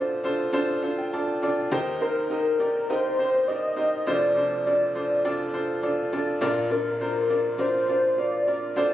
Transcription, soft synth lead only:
Already playing: C5
2.01 A#4
2.31 A#4
2.90 C5
3.48 D#5
4.07 D5
4.66 D5
6.72 A#4
7.02 A#4
7.60 C5
8.19 D5
8.78 D5

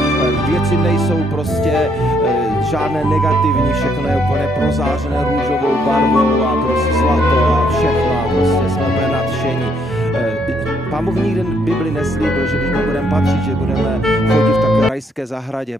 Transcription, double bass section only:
Already playing: D2
0.37 G1
1.46 E1
1.98 B1
2.51 G1
3.03 G1
3.55 B1
4.07 F#1
4.59 D2
5.11 D2
5.63 D2
6.66 D#2
7.71 E1
8.24 F#1
8.79 E1
9.87 A1
10.40 E1
10.91 A1
11.43 A1
11.95 F1
12.48 F1
12.99 F#1
13.52 C#2
14.03 A1
14.55 A1

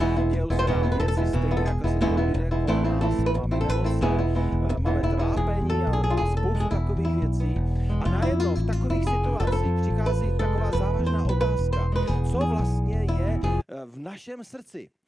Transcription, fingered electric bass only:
0.00 E1
0.50 E1
0.75 E1
1.00 E1
1.34 E1
1.84 E1
2.09 E1
2.34 E1
2.68 A1
3.19 A1
3.44 A1
3.69 A1
4.02 E1
4.52 E1
4.77 E1
5.03 E1
5.36 E1
5.61 E2
5.87 B1
6.21 E1
6.72 E1
6.97 E2
7.22 B1
7.56 E1
8.06 F1
8.31 F2
8.57 A1
8.90 F1
9.40 F1
9.65 F2
9.90 A1
10.24 F1
10.74 E1
10.99 E2
11.25 B1
11.59 E1
12.09 E1
12.34 E2
12.59 B1
12.93 E1
13.43 F1

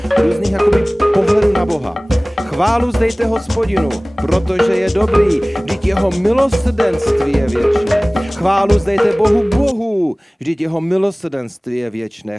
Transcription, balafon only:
0.11 C#5
0.18 A#4
0.60 G#4
0.73 A#4
1.02 G#4
1.21 A#4
1.28 G#4
4.59 A#4
5.08 A#4
5.14 G#4
6.81 A#4
7.02 A#4
7.07 G#4
7.55 A#4
7.63 G#4
7.91 D#5
8.99 A#4
9.25 G#4

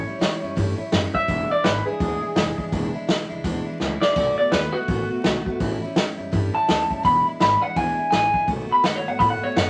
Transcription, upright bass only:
0.07 muted upright bass stroke
0.21 E2
0.43 F#2
0.57 G2
0.93 F#2
1.14 muted upright bass stroke
1.29 E1
1.51 muted upright bass stroke
1.65 G#1
1.86 muted upright bass stroke
2.01 D2
2.22 muted upright bass stroke
2.36 E1
2.58 muted upright bass stroke
2.72 E1
3.08 B1
3.30 C#2
3.45 D2
3.67 muted upright bass stroke
3.81 C#2
4.16 B1
4.39 muted upright bass stroke
4.53 D#2
4.88 A1
5.11 muted upright bass stroke
5.25 B1
5.46 muted upright bass stroke
5.61 A1
5.83 muted upright bass stroke
5.97 E2
6.19 F#2
6.33 G2
6.54 muted upright bass stroke
6.69 D2
6.90 muted upright bass stroke
7.05 E1
7.26 muted upright bass stroke
7.40 G#1
7.62 muted upright bass stroke
7.76 D2
7.98 muted upright bass stroke
8.12 A1
8.34 muted upright bass stroke
8.48 B1
8.69 muted upright bass stroke
8.84 F#2
9.06 G#2
9.20 A2
9.42 muted upright bass stroke
9.56 F#2

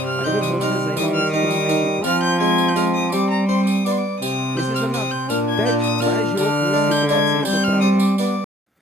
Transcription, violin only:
0.07 F6
0.24 G6
0.42 D#6
0.61 F6
0.97 D#6
1.14 F6
1.32 D#6
2.05 F6
2.23 G6
2.41 G#6
2.68 G6
2.77 F6
2.95 D#6
3.12 D6
3.31 A#5
3.49 C6
3.66 D#6
3.85 D6
3.91 C6
3.97 D6
4.20 D#6
4.57 G6
4.75 F6
4.93 D#6
5.11 G6
5.30 F6
5.49 G#6
5.66 G6
5.82 D#6
6.00 F6
6.38 F6
6.91 G6
7.09 G#6
7.45 G6
7.64 F6
7.81 D#6
8.01 D6
8.19 D6

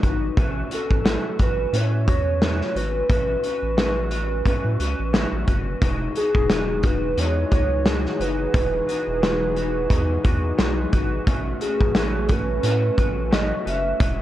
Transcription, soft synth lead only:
0.74 A4
1.43 B4
1.77 C#5
2.77 B4
6.17 G#4
6.86 B4
7.19 C#5
8.21 B4
11.61 G#4
12.31 B4
13.33 D#5
13.68 E5

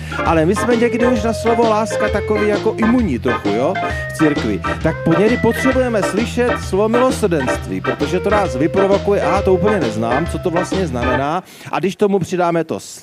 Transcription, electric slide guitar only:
0.71 A4
0.99 C5
1.15 D#5
1.46 F5
1.62 D#5
1.92 C5
2.08 A4
2.37 F4
3.47 F5
3.76 F5
3.91 D#5
4.21 E5
4.84 C5
5.28 E5
5.51 D#5
5.59 E5
5.74 C5
8.04 A#4
8.35 C5
8.80 D#5
9.23 C5
9.38 C5
10.11 E5
11.03 A5

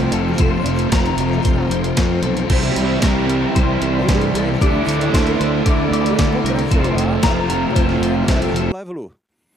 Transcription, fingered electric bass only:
0.12 F1
0.40 F1
0.64 F1
0.92 F1
1.17 F1
1.45 F1
1.70 F1
1.98 F2
2.22 B1
2.50 C2
2.76 C2
3.03 C2
3.56 C2
3.82 C2
4.09 G2
4.34 C2
4.62 D2
4.87 D2
5.14 D2
5.40 D2
5.66 D2
5.91 D2
6.19 D3
6.44 C2
6.71 F1
6.95 F1
7.23 F1
7.76 F1
8.00 F1
8.28 C2
8.52 F1

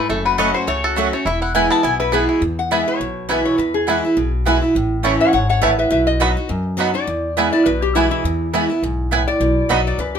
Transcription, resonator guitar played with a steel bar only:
2.00 B4
2.13 G#4
2.59 F#5
2.72 E5
2.88 C#5
3.31 B4
3.45 C#5
3.58 B4
3.74 G#4
5.20 C#5 F#5
5.33 C#5 F#5
5.49 C#5 F#5
5.63 B4 E5
5.79 B4 E5
5.91 B4 E5
6.07 D#5
6.95 D5
7.53 D5
7.66 B4
7.82 G4
7.95 E4
8.11 E4
9.28 D5
9.87 D5
10.00 B4
10.15 G4

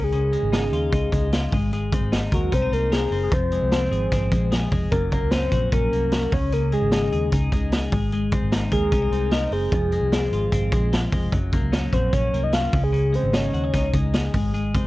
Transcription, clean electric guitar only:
Already playing: C#3
0.13 C#3
0.33 G#3
0.52 D#4
0.73 F4
0.93 D#4
1.13 G#3
1.33 F4
1.53 G#3
1.73 G#3
1.93 C4
2.12 D#4
2.32 A#4
2.52 C#4
2.62 D#4
2.72 C4
2.92 A#4
3.12 C4
3.31 F2
3.52 G#3
3.72 C4
3.91 G#4
4.12 C4
4.32 G#3
4.52 G#4
4.72 G#3
4.92 F#2
5.12 A#3
5.32 C#4
5.52 F#4
5.72 C#4
5.93 A#3
6.13 F#4
6.33 C#3
6.52 C#3
6.72 G#3
6.93 D#4
7.13 G#4
7.33 D#4
7.53 G#3
7.73 G#4
7.93 G#3
8.13 G#3
8.33 C4
8.53 D#4
8.72 A#4
8.92 C#4
9.02 D#4
9.12 C4
9.32 A#4
9.53 C4
9.73 F2
9.93 G#3
10.13 C4
10.33 F4
10.53 C4
10.73 G#3
10.93 F4
11.13 G#3
11.33 F#2
11.54 A#3
11.72 C#4
11.93 F#4
12.13 C#4
12.34 A#3
12.53 F#4
12.73 C#3
12.93 C#3
13.12 G#3
13.33 D#4
13.54 F#4
13.64 G#4
13.74 D#4
13.94 G#3
14.14 G#4
14.34 G#3
14.54 G#3
14.75 C4

